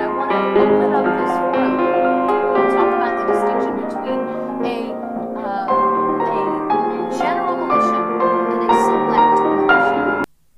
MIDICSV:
0, 0, Header, 1, 2, 480
1, 0, Start_track
1, 0, Key_signature, -3, "major"
1, 0, Tempo, 493421
1, 571, Time_signature, 2, 2, 24, 8
1, 3460, Tempo, 533808
1, 5860, Tempo, 497925
1, 9732, End_track
2, 0, Start_track
2, 0, Title_t, "Grand piano"
2, 0, Program_c, 0, 0
2, 0, Control_c, 0, 64, 127
2, 0, Note_on_c, 0, 41, 73
2, 0, Note_on_c, 0, 48, 51
2, 0, Note_on_c, 0, 53, 90
2, 0, Note_on_c, 0, 68, 55
2, 0, Note_on_c, 0, 75, 57
2, 82, Note_on_c, 0, 84, 62
2, 164, Note_off_c, 0, 75, 0
2, 197, Note_on_c, 0, 80, 64
2, 280, Note_off_c, 0, 84, 0
2, 293, Note_on_c, 0, 55, 98
2, 315, Note_on_c, 0, 75, 61
2, 319, Note_off_c, 0, 53, 0
2, 396, Note_off_c, 0, 80, 0
2, 435, Note_on_c, 0, 72, 52
2, 514, Note_off_c, 0, 75, 0
2, 537, Note_off_c, 0, 41, 0
2, 540, Note_on_c, 0, 56, 102
2, 551, Note_off_c, 0, 55, 0
2, 561, Note_on_c, 0, 32, 77
2, 562, Note_off_c, 0, 72, 0
2, 590, Note_off_c, 0, 48, 0
2, 590, Control_c, 0, 64, 0
2, 591, Note_off_c, 0, 68, 0
2, 678, Note_on_c, 0, 44, 55
2, 751, Control_c, 0, 64, 127
2, 797, Note_on_c, 0, 72, 57
2, 872, Note_off_c, 0, 44, 0
2, 915, Note_on_c, 0, 77, 61
2, 991, Note_off_c, 0, 72, 0
2, 1013, Note_on_c, 0, 53, 86
2, 1028, Note_off_c, 0, 56, 0
2, 1031, Note_on_c, 0, 89, 68
2, 1109, Note_off_c, 0, 77, 0
2, 1156, Note_on_c, 0, 84, 64
2, 1226, Note_off_c, 0, 89, 0
2, 1260, Note_on_c, 0, 77, 67
2, 1265, Note_off_c, 0, 53, 0
2, 1349, Note_off_c, 0, 84, 0
2, 1391, Note_on_c, 0, 72, 59
2, 1461, Note_off_c, 0, 77, 0
2, 1486, Note_off_c, 0, 32, 0
2, 1493, Note_on_c, 0, 60, 103
2, 1512, Note_on_c, 0, 32, 79
2, 1515, Note_off_c, 0, 72, 0
2, 1539, Control_c, 0, 64, 0
2, 1633, Note_on_c, 0, 44, 53
2, 1720, Control_c, 0, 64, 127
2, 1737, Note_on_c, 0, 65, 96
2, 1749, Note_off_c, 0, 60, 0
2, 1754, Note_on_c, 0, 72, 59
2, 1831, Note_off_c, 0, 44, 0
2, 1882, Note_on_c, 0, 77, 63
2, 1952, Note_off_c, 0, 72, 0
2, 1990, Note_on_c, 0, 89, 69
2, 2077, Note_off_c, 0, 77, 0
2, 2116, Note_on_c, 0, 84, 60
2, 2191, Note_off_c, 0, 89, 0
2, 2222, Note_on_c, 0, 68, 96
2, 2234, Note_off_c, 0, 65, 0
2, 2240, Note_on_c, 0, 77, 62
2, 2314, Note_off_c, 0, 84, 0
2, 2359, Note_on_c, 0, 72, 54
2, 2437, Note_off_c, 0, 77, 0
2, 2456, Note_off_c, 0, 32, 0
2, 2477, Note_off_c, 0, 68, 0
2, 2483, Note_on_c, 0, 67, 101
2, 2485, Note_off_c, 0, 72, 0
2, 2499, Note_on_c, 0, 34, 74
2, 2507, Control_c, 0, 64, 0
2, 2606, Note_on_c, 0, 41, 52
2, 2647, Control_c, 0, 64, 127
2, 2718, Note_on_c, 0, 65, 86
2, 2728, Note_off_c, 0, 67, 0
2, 2734, Note_on_c, 0, 74, 50
2, 2801, Note_off_c, 0, 41, 0
2, 2849, Note_on_c, 0, 77, 53
2, 2925, Note_off_c, 0, 74, 0
2, 2966, Note_on_c, 0, 94, 60
2, 3042, Note_off_c, 0, 77, 0
2, 3087, Note_on_c, 0, 86, 57
2, 3162, Note_off_c, 0, 94, 0
2, 3194, Note_on_c, 0, 56, 81
2, 3206, Note_off_c, 0, 65, 0
2, 3212, Note_on_c, 0, 77, 55
2, 3284, Note_off_c, 0, 86, 0
2, 3326, Note_on_c, 0, 82, 50
2, 3409, Note_off_c, 0, 77, 0
2, 3436, Note_off_c, 0, 34, 0
2, 3447, Note_on_c, 0, 58, 76
2, 3451, Note_off_c, 0, 56, 0
2, 3455, Note_off_c, 0, 82, 0
2, 3461, Note_on_c, 0, 36, 69
2, 3477, Control_c, 0, 64, 0
2, 3578, Note_on_c, 0, 43, 46
2, 3631, Control_c, 0, 64, 127
2, 3704, Note_on_c, 0, 75, 50
2, 3766, Note_off_c, 0, 43, 0
2, 3817, Note_on_c, 0, 79, 47
2, 3889, Note_off_c, 0, 75, 0
2, 3918, Note_off_c, 0, 36, 0
2, 3918, Note_on_c, 0, 60, 77
2, 3925, Note_off_c, 0, 58, 0
2, 3934, Note_off_c, 0, 79, 0
2, 3936, Note_on_c, 0, 32, 60
2, 3947, Control_c, 0, 64, 0
2, 4048, Note_on_c, 0, 39, 43
2, 4088, Control_c, 0, 64, 127
2, 4169, Note_on_c, 0, 75, 46
2, 4244, Note_off_c, 0, 39, 0
2, 4297, Note_on_c, 0, 80, 43
2, 4366, Note_off_c, 0, 75, 0
2, 4400, Note_on_c, 0, 58, 70
2, 4406, Note_off_c, 0, 32, 0
2, 4411, Note_off_c, 0, 60, 0
2, 4418, Note_on_c, 0, 34, 55
2, 4419, Note_off_c, 0, 80, 0
2, 4438, Control_c, 0, 64, 0
2, 4542, Note_on_c, 0, 41, 38
2, 4568, Control_c, 0, 64, 127
2, 4660, Note_on_c, 0, 75, 40
2, 4738, Note_off_c, 0, 41, 0
2, 4783, Note_on_c, 0, 77, 42
2, 4857, Note_off_c, 0, 75, 0
2, 4886, Note_off_c, 0, 34, 0
2, 4899, Note_off_c, 0, 58, 0
2, 4899, Note_on_c, 0, 34, 55
2, 4907, Note_off_c, 0, 77, 0
2, 4927, Control_c, 0, 64, 0
2, 5027, Note_on_c, 0, 41, 38
2, 5069, Control_c, 0, 64, 127
2, 5146, Note_on_c, 0, 74, 42
2, 5224, Note_off_c, 0, 41, 0
2, 5277, Note_on_c, 0, 77, 41
2, 5342, Note_off_c, 0, 74, 0
2, 5371, Note_on_c, 0, 84, 99
2, 5373, Note_off_c, 0, 34, 0
2, 5383, Note_on_c, 0, 27, 68
2, 5385, Note_on_c, 0, 72, 78
2, 5390, Note_on_c, 0, 39, 69
2, 5393, Note_off_c, 0, 77, 0
2, 5410, Control_c, 0, 64, 0
2, 5498, Note_on_c, 0, 67, 51
2, 5580, Control_c, 0, 64, 127
2, 5622, Note_on_c, 0, 51, 49
2, 5691, Note_off_c, 0, 67, 0
2, 5734, Note_on_c, 0, 63, 51
2, 5811, Note_off_c, 0, 51, 0
2, 5822, Note_off_c, 0, 72, 0
2, 5836, Note_on_c, 0, 82, 75
2, 5848, Note_off_c, 0, 84, 0
2, 5848, Note_on_c, 0, 70, 53
2, 5855, Note_on_c, 0, 51, 56
2, 5927, Note_off_c, 0, 63, 0
2, 5976, Note_on_c, 0, 67, 54
2, 6051, Note_off_c, 0, 51, 0
2, 6091, Note_on_c, 0, 63, 59
2, 6171, Note_off_c, 0, 67, 0
2, 6219, Note_on_c, 0, 67, 52
2, 6287, Note_off_c, 0, 63, 0
2, 6300, Note_off_c, 0, 70, 0
2, 6305, Note_off_c, 0, 27, 0
2, 6309, Note_off_c, 0, 39, 0
2, 6316, Note_on_c, 0, 80, 95
2, 6320, Note_on_c, 0, 27, 64
2, 6327, Note_on_c, 0, 68, 73
2, 6328, Note_off_c, 0, 82, 0
2, 6329, Note_on_c, 0, 39, 72
2, 6339, Note_off_c, 0, 67, 0
2, 6354, Control_c, 0, 64, 0
2, 6446, Note_on_c, 0, 65, 54
2, 6484, Control_c, 0, 64, 127
2, 6577, Note_on_c, 0, 53, 52
2, 6645, Note_off_c, 0, 65, 0
2, 6694, Note_on_c, 0, 60, 58
2, 6772, Note_off_c, 0, 53, 0
2, 6780, Note_off_c, 0, 68, 0
2, 6803, Note_on_c, 0, 77, 85
2, 6809, Note_off_c, 0, 80, 0
2, 6809, Note_on_c, 0, 65, 67
2, 6817, Note_on_c, 0, 53, 55
2, 6891, Note_off_c, 0, 60, 0
2, 6910, Note_off_c, 0, 65, 0
2, 6925, Note_on_c, 0, 65, 60
2, 7013, Note_off_c, 0, 53, 0
2, 7066, Note_on_c, 0, 60, 59
2, 7128, Note_off_c, 0, 65, 0
2, 7173, Note_on_c, 0, 65, 55
2, 7259, Note_off_c, 0, 60, 0
2, 7267, Note_off_c, 0, 27, 0
2, 7272, Note_off_c, 0, 39, 0
2, 7280, Note_on_c, 0, 86, 106
2, 7291, Note_on_c, 0, 74, 80
2, 7297, Note_off_c, 0, 77, 0
2, 7300, Note_off_c, 0, 65, 0
2, 7302, Note_on_c, 0, 38, 78
2, 7325, Control_c, 0, 64, 0
2, 7417, Note_on_c, 0, 65, 59
2, 7485, Control_c, 0, 64, 127
2, 7539, Note_on_c, 0, 53, 59
2, 7612, Note_off_c, 0, 65, 0
2, 7658, Note_on_c, 0, 58, 60
2, 7731, Note_off_c, 0, 53, 0
2, 7740, Note_off_c, 0, 74, 0
2, 7765, Note_on_c, 0, 84, 96
2, 7768, Note_off_c, 0, 86, 0
2, 7779, Note_on_c, 0, 72, 79
2, 7782, Note_on_c, 0, 53, 63
2, 7848, Note_off_c, 0, 58, 0
2, 7897, Note_on_c, 0, 65, 60
2, 7969, Note_off_c, 0, 53, 0
2, 8014, Note_on_c, 0, 58, 68
2, 8085, Note_off_c, 0, 65, 0
2, 8132, Note_on_c, 0, 65, 61
2, 8202, Note_off_c, 0, 58, 0
2, 8216, Note_off_c, 0, 72, 0
2, 8219, Note_off_c, 0, 38, 0
2, 8236, Note_on_c, 0, 82, 104
2, 8242, Note_off_c, 0, 84, 0
2, 8244, Note_on_c, 0, 27, 82
2, 8249, Note_off_c, 0, 65, 0
2, 8249, Note_on_c, 0, 70, 84
2, 8252, Note_on_c, 0, 39, 82
2, 8269, Control_c, 0, 64, 0
2, 8369, Note_on_c, 0, 67, 64
2, 8414, Control_c, 0, 64, 127
2, 8483, Note_on_c, 0, 51, 62
2, 8555, Note_off_c, 0, 67, 0
2, 8609, Note_on_c, 0, 58, 63
2, 8671, Note_off_c, 0, 51, 0
2, 8686, Note_off_c, 0, 70, 0
2, 8689, Note_off_c, 0, 82, 0
2, 8704, Note_on_c, 0, 82, 106
2, 8712, Note_on_c, 0, 70, 78
2, 8721, Note_on_c, 0, 51, 61
2, 8795, Note_off_c, 0, 58, 0
2, 8844, Note_on_c, 0, 67, 65
2, 8916, Note_off_c, 0, 51, 0
2, 8966, Note_on_c, 0, 63, 72
2, 9044, Note_off_c, 0, 67, 0
2, 9092, Note_on_c, 0, 67, 60
2, 9169, Note_off_c, 0, 63, 0
2, 9180, Note_off_c, 0, 70, 0
2, 9187, Note_off_c, 0, 27, 0
2, 9191, Note_off_c, 0, 39, 0
2, 9200, Note_on_c, 0, 89, 124
2, 9207, Note_on_c, 0, 29, 83
2, 9211, Note_off_c, 0, 82, 0
2, 9212, Note_on_c, 0, 77, 95
2, 9215, Note_on_c, 0, 41, 84
2, 9218, Note_off_c, 0, 67, 0
2, 9234, Control_c, 0, 64, 0
2, 9342, Note_on_c, 0, 68, 63
2, 9402, Control_c, 0, 64, 127
2, 9465, Note_on_c, 0, 50, 58
2, 9532, Note_off_c, 0, 68, 0
2, 9573, Note_on_c, 0, 56, 60
2, 9652, Note_off_c, 0, 50, 0
2, 9691, Note_on_c, 0, 50, 58
2, 9732, Note_off_c, 0, 29, 0
2, 9732, Note_off_c, 0, 41, 0
2, 9732, Note_off_c, 0, 50, 0
2, 9732, Note_off_c, 0, 56, 0
2, 9732, Note_off_c, 0, 77, 0
2, 9732, Note_off_c, 0, 89, 0
2, 9732, End_track
0, 0, End_of_file